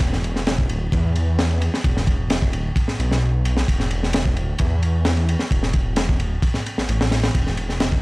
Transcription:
0.00 0.72 E1 loud
0.00 kick loud
0.00 ride medium
0.13 snare soft
0.24 ride medium
0.36 snare soft
0.47 snare loud
0.47 ride medium
0.58 kick medium
0.69 0.88 D1 medium
0.69 ride medium
0.92 1.69 E2 loud
0.92 kick loud
0.92 ride medium
1.16 ride medium
1.39 snare loud
1.39 ride medium
1.51 ride soft
1.62 ride medium
1.74 snare medium
1.84 2.55 E1 loud
1.84 kick loud
1.84 ride medium
1.97 snare medium
2.07 kick medium
2.07 ride medium
2.30 snare loud
2.30 ride medium
2.42 kick loud
2.53 2.71 D1 loud
2.53 ride medium
2.76 kick loud
2.76 ride medium
2.88 snare soft
2.99 3.64 B1 loud
2.99 ride medium
3.11 snare medium
3.45 ride medium
3.57 snare medium
3.68 4.38 E1 loud
3.68 kick loud
3.68 ride medium
3.80 snare soft
3.91 ride medium
4.03 snare soft
4.13 snare loud
4.13 ride medium
4.25 kick loud
4.36 4.54 D1 medium
4.36 ride medium
4.59 5.36 E2 loud
4.59 kick loud
4.59 ride medium
4.83 ride medium
5.05 snare loud
5.05 ride medium
5.17 ride soft
5.29 ride medium
5.39 snare soft
5.51 6.21 E1 loud
5.51 kick loud
5.51 ride medium
5.63 snare medium
5.73 kick medium
5.73 ride medium
5.96 snare loud
5.96 ride medium
6.09 kick loud
6.20 6.38 D1 loud
6.20 ride medium
6.42 kick loud
6.42 ride medium
6.54 snare soft
6.66 ride medium
6.78 6.86 A1 soft
6.78 snare medium
6.89 7.30 A1 medium
6.89 ride medium
7.01 snare loud
7.11 snare loud
7.11 ride medium
7.23 snare loud
7.23 ride medium
7.35 8.02 E1 loud
7.35 kick loud
7.35 ride medium
7.47 snare soft
7.57 ride medium
7.69 snare soft
7.80 snare loud
7.80 ride medium
7.92 kick medium

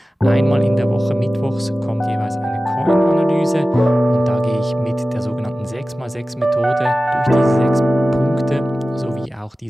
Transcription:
0.20 2.83 A2 medium
0.20 2.83 G3 medium
0.20 2.84 C4 medium
0.25 2.85 B4 medium
0.25 2.86 D5 medium
2.00 2.42 F#5 medium
2.44 2.65 G5 medium
2.66 3.08 A5 medium
2.87 3.75 F#3 medium
2.87 3.76 E4 medium
2.87 3.76 A#4 medium
2.87 3.77 D5 medium
3.73 6.80 B2 medium
3.73 6.81 B3 medium
3.73 6.82 A4 medium
3.80 3.84 C#5 medium
3.86 6.40 D5 medium
6.42 6.62 D5 medium
6.64 6.84 F#5 medium
6.85 7.06 A5 medium
7.07 7.49 F#5 medium
7.27 9.26 C3 medium
7.27 9.26 G3 medium
7.27 9.26 B3 medium
7.27 9.26 E4 medium
7.31 9.26 A4 medium
7.31 9.26 D5 medium

